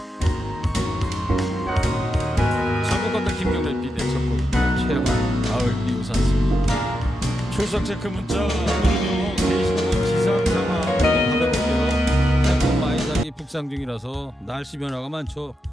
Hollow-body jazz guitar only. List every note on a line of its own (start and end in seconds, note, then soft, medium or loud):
0.20 0.60 D#3 soft
0.20 0.60 C#4 soft
0.20 0.61 F#4 soft
0.20 0.61 A#4 medium
0.75 1.14 D#3 medium
0.75 1.14 C#4 medium
0.75 1.15 F#4 medium
0.75 1.15 A#4 medium
1.29 1.68 D#3 soft
1.29 1.68 C#4 soft
1.29 1.69 F#4 soft
1.29 1.69 A#4 soft
1.82 2.22 D#3 medium
1.82 2.22 C#4 medium
1.82 2.22 F#4 medium
1.82 2.23 A#4 medium
2.37 2.76 G#3 soft
2.37 2.76 B3 soft
2.37 2.77 F#4 medium
2.37 2.77 A#4 medium
2.91 3.30 G#3 medium
2.91 3.30 B3 medium
2.91 3.31 F#4 medium
2.91 3.31 A#4 medium
3.45 3.83 G#3 soft
3.45 3.84 B3 medium
3.45 3.85 F#4 soft
3.45 3.85 A#4 soft
3.99 4.38 G#3 medium
3.99 4.38 B3 medium
3.99 4.39 F#4 medium
3.99 4.39 A#4 medium
4.53 4.92 B2 medium
4.53 4.92 F#3 soft
4.53 4.93 A3 soft
4.53 4.93 D#4 medium
5.06 5.45 B2 medium
5.06 5.46 F#3 medium
5.06 5.46 A3 medium
5.06 5.47 D#4 medium
5.60 5.99 B2 soft
5.60 6.00 F#3 soft
5.60 6.00 A3 medium
5.60 6.01 D#4 soft
6.14 6.53 B2 medium
6.14 6.54 F#3 medium
6.14 6.54 A3 medium
6.14 6.54 D#4 medium
6.68 7.07 A#2 soft
6.68 7.08 F3 soft
6.68 7.08 G#3 medium
6.68 7.09 D4 medium
7.22 7.61 A#2 medium
7.22 7.62 F3 medium
7.22 7.62 G#3 medium
7.22 7.62 D4 medium
7.76 8.15 A#2 soft
7.76 8.16 F3 soft
7.76 8.16 G#3 soft
7.76 8.17 D4 soft
8.30 8.69 A#2 medium
8.30 8.69 F3 medium
8.30 8.70 G#3 medium
8.30 8.70 D4 medium
8.83 9.23 D#3 medium
8.83 9.23 F#3 medium
8.83 9.24 C#4 medium
8.83 9.24 F4 medium
9.38 9.77 D#3 medium
9.38 9.77 F#3 medium
9.38 9.78 C#4 medium
9.38 9.78 F4 medium
9.92 10.31 D#3 soft
9.92 10.31 F#3 soft
9.92 10.32 C#4 soft
9.92 10.32 F4 soft
10.46 10.85 D#3 medium
10.46 10.85 F#3 medium
10.46 10.86 C#4 medium
10.46 10.86 F4 medium
10.99 11.38 G#3 soft
10.99 11.39 B3 soft
10.99 11.40 F#4 medium
10.99 11.40 A#4 medium
11.54 11.93 G#3 medium
11.54 11.93 B3 medium
11.54 11.93 F#4 medium
11.54 11.94 A#4 medium
12.07 12.46 C#3 soft
12.07 12.47 F3 soft
12.07 12.47 B3 soft
12.07 12.48 D#4 medium
12.61 13.00 C#3 medium
12.61 13.00 F3 medium
12.61 13.01 B3 medium
12.61 13.01 D#4 medium
13.14 13.23 F#2 medium
13.14 13.23 F3 medium
13.14 13.23 A#3 medium
13.14 13.23 C#4 medium